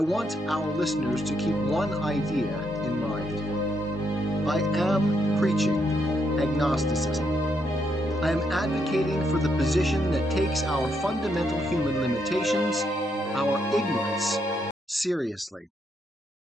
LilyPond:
<<
  \new Staff \with { instrumentName = "Violin section" } { \time 6/8 \key aes \major \tempo 4. = 41 << { r2. | r2. | r2. | r4 ees''8 g''4 f''8 |
ees''8 f''8 g''8 aes''8 bes''8 aes''8 | } \\ { ees''8 c''8 ees''8 c''8 ees''8 c''8 | ees''8 c''8 ees''8 c''8 ees''8 c''8 | ees''8 c''8 ees''8 c''8 ees''8 c''8 | ees''8 des''8 ees''8 des''8 ees''8 des''8 |
r2. | } >> }
  \new Staff \with { instrumentName = "Violin section" } { \time 6/8 \key aes \major aes'8 c''8 aes'8 c''8 aes'8 c''8 | aes'8 c''8 aes'8 c''8 aes'8 c''8 | aes'8 c''8 aes'8 c''8 aes'8 c''8 | g'8 bes'8 g'8 bes'8 g'8 bes'8 |
<ees' c''>4. <f' bes'>4. | }
  \new Staff \with { instrumentName = "Viola section" } { \time 6/8 \key aes \major c'8 ees'8 c'8 ees'8 c'8 ees'8 | c'8 ees'8 c'8 ees'8 c'8 ees'8 | c'8 ees'8 c'8 ees'8 c'8 ees'8 | des'8 ees'8 des'8 ees'8 des'8 ees'8 |
c''4. des''4. | }
  \new Staff \with { instrumentName = "Harp" } { \time 6/8 \key aes \major r2. | r2. | r2. | r2. |
<aes, c' ees' aes'>4. <aes, bes des' aes'>4. | }
  \new Staff \with { instrumentName = "Harp" } { \time 6/8 \key aes \major aes,8 ees'8 ees8 f8 ees8 ees'8 | aes,8 c'8 ees8 f8 ees8 ees'8 | ees8 aes'8 c'8 des'8 c'8 aes'8 | ees8 ees'8 bes8 c'8 bes8 ees'8~ |
ees'4. r4. | }
  \new Staff \with { instrumentName = "Cello section" } { \clef bass \time 6/8 \key aes \major aes,2. | aes,2. | ees,2.~ | ees,2. |
aes,2. | }
  \new Staff \with { instrumentName = "Double bass section" } { \clef bass \time 6/8 \key aes \major aes,,2. | aes,,2. | ees,2.~ | ees,2. |
aes,,4 r2 | }
>>